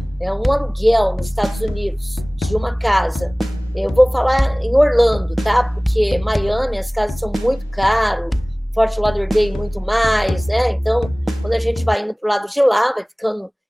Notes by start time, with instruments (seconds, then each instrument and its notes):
Already playing: sub bass F#1
0.45 sub bass F1, kick, floor tom
1.19 floor tom
1.44 snare
1.68 floor tom
2.17 floor tom
2.42 sub bass A#1, floor tom
3.15 sub bass A#1, floor tom
3.41 snare
3.89 sub bass B1, floor tom
4.38 sub bass A#1, kick, floor tom
5.12 floor tom
5.38 snare
5.86 kick
6.11 floor tom
6.35 sub bass D#1, kick, floor tom
7.09 sub bass D#1, floor tom
7.34 snare
7.82 sub bass F1, floor tom
8.32 sub bass D#1, kick, floor tom
9.05 floor tom
9.31 snare
9.55 floor tom
10.04 floor tom
10.29 sub bass C#2, floor tom
11.02 sub bass C#2, floor tom
11.28 snare
11.76 sub bass D#2, floor tom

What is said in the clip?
É, um aluguel nos Estados Unidos de uma casa, eu vou falar em Orlando, tá? Porque Miami as casas são muito caras, Fort Lauderdale muito mais, né? Então, quando a gente vai indo para o lado de lá, vai ficando